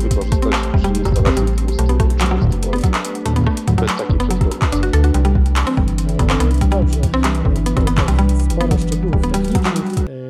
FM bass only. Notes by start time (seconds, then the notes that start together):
Already playing: A1
0.74 E1
1.05 G1
1.37 A1
1.79 B1
2.42 F#1
4.09 F#1
4.72 F#1
4.93 D2
5.14 C2
5.77 G1
6.19 G1
6.40 C2
7.45 G1
7.77 G1
8.08 C2
8.50 G1
9.13 D1